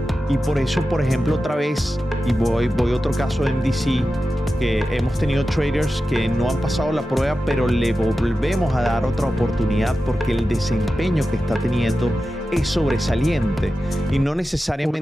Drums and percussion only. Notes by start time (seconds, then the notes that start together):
0.09 kick
0.43 shaker
0.77 cross-stick
1.11 shaker
1.29 mid tom
1.78 kick, shaker
2.12 cross-stick
2.30 kick
2.45 shaker
2.79 kick
3.13 shaker
3.31 kick
3.47 cross-stick
3.65 mid tom
3.80 shaker
3.99 mid tom
4.47 kick, shaker
4.81 cross-stick
4.99 kick
5.15 mid tom, shaker
5.48 kick
5.82 shaker
6.16 cross-stick
6.50 shaker
6.68 mid tom
7.17 kick, shaker
7.51 cross-stick
7.69 kick
7.84 shaker
8.18 kick
8.52 shaker
8.70 kick
8.86 cross-stick
9.04 mid tom
9.20 shaker
9.38 mid tom
9.87 kick, shaker
10.21 cross-stick
10.39 kick
10.54 mid tom, shaker
10.88 kick
11.22 shaker
11.55 cross-stick
11.89 shaker
12.08 mid tom
12.56 kick, shaker
12.90 cross-stick
13.08 kick
13.24 shaker
13.57 kick
13.91 shaker
14.09 kick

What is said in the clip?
Y por eso, por ejemplo, otra vez, y voy, voy a otro caso de MDC, que hemos tenido traders que no han pasado la prueba, pero le volvemos a dar otra oportunidad porque el desempeño que está teniendo es sobresaliente y no necesariamente...